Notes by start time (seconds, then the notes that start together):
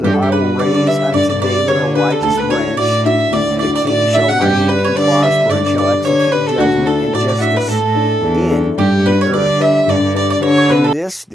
0.03 G2 G3 G4
0.14 A4
0.20 G2 G4
0.31 D4 G4 B4
0.59 D3 D4 G4 B4 D5
0.75 D5
0.86 D4 G4 B4 E5
1.13 G2 D3 D5
1.29 G2 D5
1.40 D4 G4 B4 D5
1.68 D3 D4 G4 B4 C#5
1.95 D4 G4 B4
2.10 A4
2.23 D2 D3 A4
2.37 D2 B4
2.49 D4 E4 F#4 C#5
2.77 A2 D4 E4 F#4 D5
3.05 D4 E4 F#4 E5
3.32 D2 A2 D5
3.47 D2
3.59 D4 E4 F#4 D5
3.75 D5
3.87 A2 D4 E4 F#4 D5
4.14 D4 E4 F#4 E5
4.29 F#5
4.41 G2 G3 G4
4.57 G2
4.69 D4 G4 B4
4.84 C#5
4.96 D3 D4 G4 B4 D5
5.23 D4 G4 B4 E5
5.50 G2 D3 D5
5.64 G2 D5
5.76 D4 G4 B4 D5
6.04 D3 D4 G4 B4 C#5
6.20 C#5
6.32 D4 G4 B4
6.47 A4
6.58 D2 D3 F#4
6.74 D2
6.86 D4 E4 F#4 A4
7.13 A2 D4 E4 F#4 D5
7.28 D5
7.38 D4 E4 F#4 E5 F#5
7.56 B4
7.68 A2 A3 A4
7.83 A2
7.95 D4 E4 A4
8.23 E2 D4 E4 A4
8.50 D4 E4 A4
8.78 G2 G3 G4
8.93 G2
9.05 D4 G4 B4
9.21 C#5
9.32 D3 D4 G4 B4 D5
9.59 D4 G4 B4 E5
9.86 G2 D3 D5
10.03 G2
10.14 D4 G4 B4 D5
10.30 D5
10.41 D3 D4 G4 B4 C#5
10.58 C#5
10.68 D4 G4 B4
10.84 A4